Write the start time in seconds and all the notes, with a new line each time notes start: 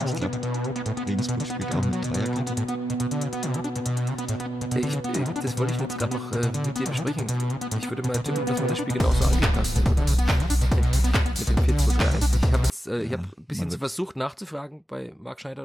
Already playing: B2 B3
0.00 B2, closed hi-hat
0.11 F#3, closed hi-hat
0.21 D4, closed hi-hat
0.33 B2, closed hi-hat
0.43 B2, closed hi-hat
0.54 closed hi-hat
0.64 C#3, closed hi-hat
0.76 B3, closed hi-hat
0.86 A2, closed hi-hat
0.97 B3, closed hi-hat
1.07 closed hi-hat
1.18 B2, closed hi-hat
1.28 B2, closed hi-hat
1.40 D3, closed hi-hat
1.50 B3, closed hi-hat
1.61 B3, closed hi-hat
1.71 B2, closed hi-hat
1.83 B2, closed hi-hat
1.93 F#3, closed hi-hat
2.04 B2, closed hi-hat
2.14 B2, closed hi-hat
2.26 closed hi-hat
2.36 C#3, closed hi-hat
2.47 B3, closed hi-hat
2.57 A2, closed hi-hat
2.68 B3, closed hi-hat
2.90 B2, closed hi-hat
3.00 B2, closed hi-hat
3.11 D3, closed hi-hat
3.21 C#3, closed hi-hat
3.33 B3, closed hi-hat
3.43 B2, closed hi-hat
3.54 F#3, closed hi-hat
3.64 D4, closed hi-hat
3.76 B2, closed hi-hat
3.86 B2, closed hi-hat
3.97 closed hi-hat
4.07 C#3, closed hi-hat
4.18 B3, closed hi-hat
4.29 A2, closed hi-hat
4.40 B3, closed hi-hat
4.61 B2, closed hi-hat
4.71 B2, closed hi-hat
4.83 D3, closed hi-hat
4.93 C#3, closed hi-hat
5.04 B3, closed hi-hat
5.14 B2, closed hi-hat
5.26 F#3, closed hi-hat
5.36 D4, closed hi-hat
5.47 B2, closed hi-hat
5.57 B2, closed hi-hat
5.69 closed hi-hat
5.79 C#3, closed hi-hat
5.90 B3, closed hi-hat
6.00 A2, closed hi-hat
6.11 B3, closed hi-hat
6.33 B2, closed hi-hat
6.43 B2, closed hi-hat
6.54 D3, closed hi-hat
6.64 C#3, closed hi-hat
6.76 B3, closed hi-hat
6.86 B2, closed hi-hat
6.97 F#3, closed hi-hat
7.07 D4, closed hi-hat
7.18 B2, closed hi-hat
7.29 B2, closed hi-hat
7.40 closed hi-hat
7.50 C#3, closed hi-hat
7.61 B3, closed hi-hat
7.71 A2, closed hi-hat
7.83 B3, closed hi-hat
8.04 B2, closed hi-hat
8.14 B2, closed hi-hat, swell
8.26 D3, closed hi-hat
8.36 C#3, closed hi-hat
8.47 B3, closed hi-hat
8.57 B2, closed hi-hat
8.68 F#3, closed hi-hat
8.79 D4, closed hi-hat
8.90 B2, closed hi-hat
9.00 B2, kick, closed hi-hat, crash, tambourine, impact
9.11 snare, closed hi-hat, tambourine
9.21 B1 C#3, closed hi-hat, open hi-hat, tambourine
9.33 B1 B3, snare, closed hi-hat, tambourine
9.43 A2, kick, snare, clap, closed hi-hat, tambourine
9.54 B1 B3, snare, closed hi-hat, tambourine
9.64 closed hi-hat, open hi-hat, tambourine
9.76 B1 B2, closed hi-hat, tambourine
9.86 B2, kick, closed hi-hat, tambourine
9.97 D3, closed hi-hat, tambourine
10.07 B1 C#3, closed hi-hat, open hi-hat, tambourine
10.18 B1 B3, closed hi-hat, tambourine
10.28 B2, kick, snare, clap, closed hi-hat, tambourine
10.40 B1 F#3, snare, closed hi-hat, tambourine
10.50 B1 D4, closed hi-hat, open hi-hat, tambourine
10.61 B1 B2, snare, closed hi-hat, tambourine
10.71 B2, kick, closed hi-hat, tambourine
10.83 snare, closed hi-hat, tambourine
10.93 B1 C#3, snare, closed hi-hat, open hi-hat, tambourine
11.04 B1 B3, snare, closed hi-hat, tambourine
11.14 A2, kick, snare, clap, closed hi-hat, tambourine
11.26 B1 B3, closed hi-hat, tambourine
11.36 closed hi-hat, open hi-hat, tambourine
11.47 B1 B2, closed hi-hat, tambourine
11.57 B2, kick, closed hi-hat, open hi-hat, tambourine
11.69 D3, closed hi-hat, tambourine
11.79 B1 C#3, closed hi-hat, open hi-hat, tambourine
11.90 B1 B3, closed hi-hat, tambourine
12.00 B2, kick, snare, clap, closed hi-hat, tambourine
12.11 B1 F#3, closed hi-hat, tambourine
12.21 B1 D4, closed hi-hat, open hi-hat, tambourine
12.33 B1 B2, closed hi-hat, tambourine
12.43 B2, kick, closed hi-hat, tambourine
12.54 snare, closed hi-hat, tambourine
12.64 B1 C#3, closed hi-hat, open hi-hat, tambourine